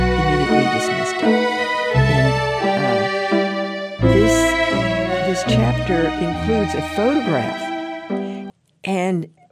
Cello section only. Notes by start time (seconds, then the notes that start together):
Already playing: F#4
1.24 B4
1.93 A4
2.60 G4
4.03 E4
5.10 F#4
5.48 D#4
6.35 D#4
7.24 E4